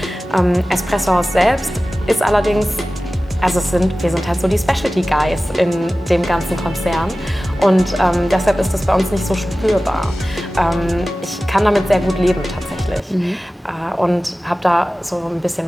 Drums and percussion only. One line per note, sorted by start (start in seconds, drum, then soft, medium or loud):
0.02 snare loud
0.02 closed hi-hat medium
0.02 closed hi-hat loud
0.13 snare soft
0.20 closed hi-hat medium
0.20 shaker medium
0.29 snare medium
0.37 kick loud
0.37 closed hi-hat medium
0.37 closed hi-hat loud
0.55 kick loud
0.55 closed hi-hat medium
0.55 open hi-hat medium
0.55 shaker medium
0.63 cross-stick soft
0.72 snare loud
0.72 closed hi-hat loud
0.81 snare soft
0.89 cross-stick soft
0.89 snare loud
0.89 closed hi-hat medium
0.89 shaker medium
0.98 snare loud
0.98 closed hi-hat medium
1.06 closed hi-hat medium
1.06 closed hi-hat loud
1.24 closed hi-hat medium
1.24 shaker medium
1.41 snare loud
1.41 closed hi-hat loud
1.41 closed hi-hat medium
1.49 kick medium
1.49 cross-stick soft
1.57 snare loud
1.57 closed hi-hat medium
1.57 shaker medium
1.66 snare loud
1.66 closed hi-hat medium
1.75 kick loud
1.75 closed hi-hat medium
1.84 closed hi-hat soft
1.93 kick loud
1.93 closed hi-hat medium
1.93 shaker medium
2.01 cross-stick soft
2.09 snare loud
2.09 closed hi-hat loud
2.09 closed hi-hat medium
2.18 snare soft
2.27 closed hi-hat medium
2.27 shaker medium
2.44 snare soft
2.44 closed hi-hat medium
2.44 closed hi-hat loud
2.53 snare medium
2.62 kick medium
2.62 closed hi-hat medium
2.62 shaker medium
2.70 snare medium
2.78 snare loud
2.78 closed hi-hat medium
2.87 snare soft
2.96 closed hi-hat medium
2.96 shaker medium
3.05 snare medium
3.13 kick loud
3.13 closed hi-hat medium
3.13 closed hi-hat loud
3.30 kick loud
3.30 closed hi-hat medium
3.30 open hi-hat medium
3.30 shaker medium
3.39 cross-stick soft
3.47 snare loud
3.47 closed hi-hat medium
3.56 snare soft
3.64 cross-stick soft
3.64 snare medium
3.64 closed hi-hat medium
3.64 shaker medium
3.82 closed hi-hat medium
4.00 closed hi-hat medium
4.00 shaker medium
4.17 snare loud
4.17 closed hi-hat medium
4.25 kick medium
4.25 cross-stick soft
4.25 snare medium
4.34 closed hi-hat medium
4.34 shaker medium
4.43 snare soft
4.51 kick loud
4.51 closed hi-hat medium
4.60 closed hi-hat soft
4.68 kick loud
4.68 closed hi-hat medium
4.68 shaker medium
4.77 cross-stick soft
4.85 snare loud
4.85 closed hi-hat medium
4.85 closed hi-hat loud
4.95 snare soft
5.03 closed hi-hat medium
5.03 shaker medium
5.20 snare soft
5.20 closed hi-hat medium
5.29 snare medium
5.37 kick medium
5.37 closed hi-hat medium
5.37 shaker medium
5.46 snare soft
5.54 snare loud
5.54 closed hi-hat medium
5.64 snare soft
5.72 closed hi-hat medium
5.72 shaker medium
5.81 snare medium
5.89 kick loud
5.89 closed hi-hat loud
5.89 closed hi-hat medium
6.06 kick loud
6.06 closed hi-hat medium
6.06 open hi-hat medium
6.06 shaker medium
6.15 cross-stick soft
6.23 snare loud
6.23 closed hi-hat loud
6.23 closed hi-hat medium
6.32 snare soft
6.41 cross-stick soft
6.41 snare loud
6.41 closed hi-hat medium
6.41 shaker medium
6.49 snare loud
6.49 closed hi-hat medium
6.58 closed hi-hat loud
6.58 closed hi-hat medium
6.74 closed hi-hat medium
6.74 shaker medium
6.93 snare loud
6.93 closed hi-hat loud
6.93 closed hi-hat medium
7.01 kick medium
7.01 cross-stick soft
7.10 snare loud
7.10 closed hi-hat medium
7.10 shaker medium
7.18 snare loud
7.18 closed hi-hat medium
7.27 kick loud
7.27 closed hi-hat loud
7.27 closed hi-hat medium
7.37 closed hi-hat soft
7.44 kick loud
7.44 closed hi-hat medium
7.44 shaker medium
7.53 cross-stick soft
7.61 snare loud
7.61 closed hi-hat loud
7.61 closed hi-hat medium
7.71 snare soft
7.79 cross-stick soft
7.79 snare loud
7.79 closed hi-hat medium
7.79 shaker medium
7.88 snare loud
7.88 closed hi-hat medium
7.96 snare soft
7.96 snare loud
7.96 closed hi-hat medium
8.04 snare loud
8.04 closed hi-hat medium
8.13 kick medium
8.13 snare loud
8.13 closed hi-hat medium
8.13 shaker medium
8.22 snare medium
8.30 snare loud
8.30 closed hi-hat medium
8.40 snare soft
8.48 closed hi-hat medium
8.48 shaker medium
8.57 snare medium
8.65 kick loud
8.65 closed hi-hat loud
8.74 cross-stick soft
8.82 kick loud
8.82 closed hi-hat medium
8.82 open hi-hat medium
8.82 shaker medium
8.91 cross-stick soft
8.99 snare loud
8.99 closed hi-hat loud
8.99 closed hi-hat medium
9.08 snare soft
9.08 shaker soft
9.17 cross-stick soft
9.17 closed hi-hat medium
9.17 shaker medium
9.34 closed hi-hat medium
9.34 closed hi-hat loud
9.51 kick medium
9.51 snare loud
9.51 closed hi-hat medium
9.51 shaker medium
9.60 snare medium
9.60 closed hi-hat medium
9.63 snare loud
9.63 closed hi-hat medium
9.68 snare loud
9.68 closed hi-hat loud
9.68 closed hi-hat medium
9.77 cross-stick soft
9.77 snare loud
9.77 closed hi-hat medium
9.77 shaker soft
9.85 snare loud
9.85 closed hi-hat medium
9.85 shaker medium
9.94 snare loud
9.94 closed hi-hat medium
10.03 kick loud
10.03 closed hi-hat loud
10.03 closed hi-hat medium
10.03 crash medium
10.12 closed hi-hat soft
10.20 kick loud
10.20 closed hi-hat medium
10.20 shaker medium
10.29 cross-stick soft
10.37 snare loud
10.37 closed hi-hat medium
10.37 closed hi-hat loud
10.47 snare soft
10.55 closed hi-hat medium
10.55 shaker medium
10.72 snare soft
10.72 closed hi-hat loud
10.80 snare medium
10.89 kick medium
10.89 closed hi-hat medium
10.89 shaker medium
10.97 snare medium
11.06 snare loud
11.06 closed hi-hat loud
11.06 closed hi-hat medium
11.16 snare soft
11.24 closed hi-hat medium
11.24 shaker medium
11.32 snare medium
11.41 kick loud
11.41 closed hi-hat medium
11.58 kick loud
11.58 closed hi-hat medium
11.58 open hi-hat medium
11.58 shaker medium
11.67 cross-stick soft
11.75 snare loud
11.75 closed hi-hat medium
11.75 closed hi-hat loud
11.85 snare soft
11.92 cross-stick soft
11.92 snare loud
11.92 closed hi-hat medium
11.92 shaker medium
12.02 snare loud
12.02 closed hi-hat medium
12.09 closed hi-hat loud
12.27 closed hi-hat medium
12.27 shaker medium
12.44 snare loud
12.44 closed hi-hat medium
12.53 kick medium
12.53 cross-stick soft
12.61 snare loud
12.61 closed hi-hat medium
12.61 shaker medium
12.69 snare loud
12.69 closed hi-hat medium
12.79 kick loud
12.79 closed hi-hat loud
12.79 closed hi-hat medium
12.87 closed hi-hat soft
12.96 kick loud
12.96 closed hi-hat medium
12.96 shaker medium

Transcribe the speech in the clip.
Ähm, Espresso House selbst ist allerdings, also es sind, wir sind halt so die Specialty Guys in dem ganzen Konzern und ähm, deshalb ist das bei uns nicht so spürbar. Ähm, ich kann damit sehr gut leben tatsächlich äh, und habe da so ein bisschen